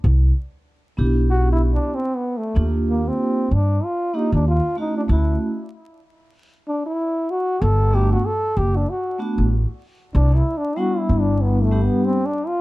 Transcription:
0.04 C2
0.97 B1 B3 D4 E4 G4
1.30 F#4
1.52 E4
1.73 D4
1.95 C4
2.16 B3
2.37 A3
2.55 D#2 A#3 D4 F4 G4
2.89 A#3
3.08 C4
3.51 G2 D4
3.84 F4
4.14 A#3 D4 D#4 F4 G4
4.32 D#2 D4
4.48 F4
4.76 A3 C#4 D#4 E4 F#4
4.97 D4
5.08 D2 A3 C#4 E4 F#4
6.67 D4
6.86 E4
7.31 F#4
7.62 G1 A4
7.92 A3 B3 D4 F#4 G4
8.13 F#4
8.26 A4
8.57 F#1 G4
8.76 D4
8.90 F#4
9.19 A3 B3 D4 F#4
9.38 A1
10.15 C2 D4
10.36 E4
10.57 D4
10.77 G3 B3 D4 E4 F#4
10.99 E4
11.09 G1
11.21 D4
11.43 B3
11.63 A3
11.71 G3 B3 D4 G4
11.84 B3
12.05 C4
12.26 D4
12.47 F4

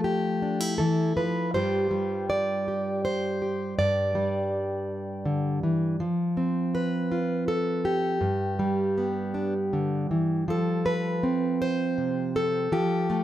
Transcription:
Already playing: F3 A3
0.04 G4
0.42 D4
0.60 E4
0.78 E3 A4
1.17 F3 B4
1.54 G2 G3 F4 G4 C5
1.91 G3
2.30 D5
2.68 G4
3.05 C5
3.42 G4
3.79 G2 D5
4.15 G3
5.25 D3
5.63 E3
6.00 F3
6.37 C4
6.75 B4
7.12 F4
7.48 A4
7.85 G4
8.21 G2
8.59 G3
8.98 B3
9.34 D4
9.73 D3
10.11 E3
10.48 F3 A4
10.86 B4
11.23 C4
11.62 C5
11.98 C3
12.36 A4
12.72 F3 G4
13.10 A3

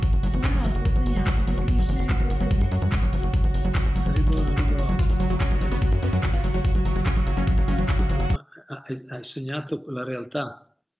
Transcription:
Already playing: F#4 C#5 F#5
0.03 F3, kick, closed hi-hat
0.13 F#1, closed hi-hat
0.23 F#1 F#3, open hi-hat
0.34 F#1 F3, closed hi-hat
0.44 kick, clap, closed hi-hat
0.54 F#1 F#3, closed hi-hat
0.65 F#1 F3, open hi-hat
0.75 F#1, closed hi-hat
0.85 F#3, kick, closed hi-hat
0.96 F#1 F3, closed hi-hat
1.06 F#1, open hi-hat
1.16 F#1 F#3, closed hi-hat
1.27 F3, kick, clap, closed hi-hat
1.37 F#1, closed hi-hat
1.47 F#1 F#3, open hi-hat
1.58 F#1 F3, closed hi-hat
1.68 kick, closed hi-hat
1.78 F#1 F#3, closed hi-hat
1.89 F#1 F3, open hi-hat
1.99 F#1, closed hi-hat
2.09 F#3, kick, clap, closed hi-hat
2.20 F#1 F3, closed hi-hat
2.30 F#1, open hi-hat
2.40 F#1 F#3, closed hi-hat
2.51 F3, kick, closed hi-hat
2.61 F#2, closed hi-hat
2.72 F#2 F#3, open hi-hat
2.82 F#2 F3, closed hi-hat
2.92 kick, clap, closed hi-hat
3.03 F#1 F#3, closed hi-hat
3.13 F#1 F3, open hi-hat
3.23 F#1, closed hi-hat
3.34 F#3, kick, closed hi-hat
3.44 F#1 F3, closed hi-hat
3.54 F#1, open hi-hat
3.65 F#1 F#3, closed hi-hat
3.75 F3, kick, clap, closed hi-hat
3.85 F#1, closed hi-hat
3.96 F#1 F#3, open hi-hat
4.06 F#1 F3, closed hi-hat
4.16 kick, closed hi-hat
4.27 F#1 F#3, closed hi-hat
4.37 F#1 F#3, open hi-hat
4.47 F#1, closed hi-hat
4.58 G3, kick, clap, closed hi-hat
4.68 F#1 A#3, closed hi-hat
4.78 F#1, open hi-hat
4.89 F#1 F#3, closed hi-hat
4.99 F3 F4, kick, closed hi-hat
5.09 F#1 F#3, closed hi-hat
5.20 F#1 F#3, open hi-hat
5.28 F#1 F3 F#3 F5, closed hi-hat
5.40 C#4, kick, clap, closed hi-hat
5.51 F#1 F#3, closed hi-hat
5.61 F#1 F3 F#3, open hi-hat
5.72 F#1 B3, closed hi-hat
5.82 F#3, kick, closed hi-hat
5.92 F#2 F3 F#3, closed hi-hat
6.03 F#2 B3, open hi-hat
6.13 F#2 F#3, closed hi-hat
6.23 F3 F#3, kick, clap, closed hi-hat
6.34 F#1 F4, closed hi-hat
6.44 F#1 F#3, open hi-hat
6.54 F#1 F3 F#3, closed hi-hat
6.65 F#4, kick, closed hi-hat
6.75 F#1 F#3, closed hi-hat
6.85 F#1 F3 F#3, open hi-hat
6.96 F#1 F#3, closed hi-hat
7.06 F#3 C#4, kick, clap, closed hi-hat
7.16 F#1 F3 F#3, closed hi-hat
7.27 F#1 F#3, open hi-hat
7.37 F#1 F#3 C#4, closed hi-hat
7.47 F3 F#3, kick, closed hi-hat
7.58 F#1 F#3, closed hi-hat
7.68 F#1 F#3 C#4, open hi-hat
7.78 F#1 F3 F#3, closed hi-hat
7.89 F#3, kick, clap, closed hi-hat
7.99 F#1 F#3 F#4, closed hi-hat
8.09 F#1 F3 F#3, open hi-hat
8.20 F#1 F#3, closed hi-hat
8.30 F#3 F#4, kick, closed hi-hat

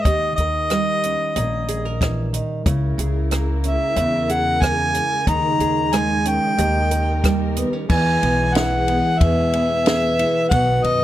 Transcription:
0.02 D#2 D#3 D#5, kick, closed hi-hat
0.07 G4
0.36 D#2 D#5, closed hi-hat
0.40 A#4
0.70 G3, cross-stick, closed hi-hat
1.03 C#4, closed hi-hat
1.36 A#1 A#2, closed hi-hat
1.68 G#4, closed hi-hat
1.85 A#4
2.01 E3, kick, cross-stick, closed hi-hat
2.33 D#3, closed hi-hat
2.66 C#2 C#3 G#3 E4 A#4, kick, closed hi-hat
2.98 C#2 G#4, closed hi-hat
3.31 A#3, cross-stick, closed hi-hat
3.64 C#4 E5, closed hi-hat
3.96 E2 C#3, closed hi-hat
4.29 G#4 F#5, closed hi-hat
4.62 A#3 G#5, kick, cross-stick, closed hi-hat
4.94 closed hi-hat
5.26 D#2 D#3 D#4 A#5, kick, closed hi-hat
5.59 D#2 G#4, closed hi-hat
5.92 G#3 G#5, cross-stick, closed hi-hat
6.25 C#4 G5, closed hi-hat
6.58 D#2 D#3 G3 G4 A#4, closed hi-hat
6.91 A#4, closed hi-hat
7.24 G3, kick, cross-stick, closed hi-hat
7.56 B3, closed hi-hat
7.73 C#4
7.89 E2 E3 G#3 B3 G#4 G#5, kick, crash
8.23 B1 B3, ride
8.55 E4 F#5, snare, ride
8.88 B3, ride
9.19 E2 B2 E5, kick, ride
9.53 B3, ride
9.86 G#4, snare, ride
10.19 E4, ride
10.49 B1 B2 D#3 F#3 F#4 F#5, kick, ride
10.84 F#2 D#4 D#5, ride

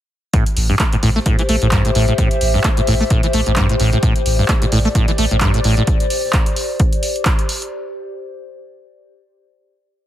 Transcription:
0.33 A2 G4, kick, closed hi-hat
0.46 C5, closed hi-hat
0.57 A1, open hi-hat
0.70 G2
0.79 A3, kick, clap, closed hi-hat
0.93 A2, closed hi-hat
1.03 A1 A2, open hi-hat
1.16 A3
1.26 A2, kick, closed hi-hat
1.37 E3 E5, closed hi-hat
1.49 A1 A3, open hi-hat
1.62 A1 A2, closed hi-hat
1.71 G2, kick, clap, closed hi-hat
1.85 A2, closed hi-hat
1.95 A1 A2, open hi-hat
2.08 A2, closed hi-hat
2.18 A2, kick, closed hi-hat
2.31 closed hi-hat
2.41 A1, open hi-hat
2.54 G2
2.64 A3, kick, clap, closed hi-hat
2.77 A2, closed hi-hat
2.87 A1 A2, open hi-hat
3.00 A3
3.10 A2, kick, closed hi-hat
3.23 E3, closed hi-hat
3.33 A1 A3, open hi-hat
3.46 A1 A2, closed hi-hat
3.56 G2, kick, clap, closed hi-hat
3.69 A2, closed hi-hat
3.80 A1 A2, open hi-hat
3.93 A2, closed hi-hat
4.03 A2, kick, closed hi-hat
4.16 D5, closed hi-hat
4.26 A1, open hi-hat
4.39 G2
4.48 A3, kick, clap, closed hi-hat
4.62 A2, closed hi-hat
4.72 A1 A2, open hi-hat
4.85 A3
4.95 A2, kick, closed hi-hat
5.08 E3, closed hi-hat
5.18 A1 A3, open hi-hat
5.31 A1 A2, closed hi-hat
5.41 G2, kick, clap, closed hi-hat
5.54 A2, closed hi-hat
5.64 A1 A2, open hi-hat
5.77 A2, closed hi-hat
5.87 kick, closed hi-hat
6.00 closed hi-hat
6.10 open hi-hat
6.33 kick, clap, closed hi-hat
6.46 closed hi-hat
6.56 open hi-hat
6.80 kick, closed hi-hat
6.93 closed hi-hat
7.03 open hi-hat
7.16 closed hi-hat
7.25 kick, clap, closed hi-hat
7.39 closed hi-hat
7.49 open hi-hat
7.62 closed hi-hat

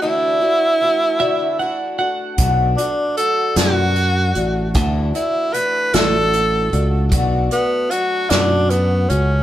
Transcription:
0.02 D3 E3 A3 D4 E4 F#4
0.41 A3 D4 F#4
0.81 E3 A3 D4 F#4
1.19 D3 E3 A3 D4 F#4 E5
1.59 E3 A3 D4 F#4 F#5
1.98 A3 D4 F#4 F#5
2.38 B1 B2 F#3 A3 D4 F#4, kick, closed hi-hat
2.77 A3 D4 F#4, closed hi-hat
3.17 F#3 A3 D4 F#4 A4, closed hi-hat
3.56 F#2 B2 F#3 A3 D4 F#4, snare, closed hi-hat
3.96 F#3 A3 D4 F#4, closed hi-hat
4.35 A1 A3 D4 F#4, closed hi-hat
4.74 D2 D3 E3 A3 D4 F#4, kick, closed hi-hat
5.14 A3 D4 E4 F#4, closed hi-hat
5.53 E3 A3 D4 F#4 B4, closed hi-hat
5.93 A1 D3 E3 A3 D4 F#4 A4, snare, closed hi-hat
6.33 E3 A3 D4 F#4, closed hi-hat
6.72 C#2 A3 D4 F#4, closed hi-hat
7.12 B1 B2 F#3 A3 D4 F#4, kick, closed hi-hat
7.51 A3 B3 D4 F#4, closed hi-hat
7.91 F#3 A3 D4 F#4, closed hi-hat
8.30 F#2 B2 F#3 A3 D4 F#4, snare, closed hi-hat
8.70 F#3 A3 B3 D4 F#4, closed hi-hat
9.10 C#2 A3 C#4 F#4, closed hi-hat

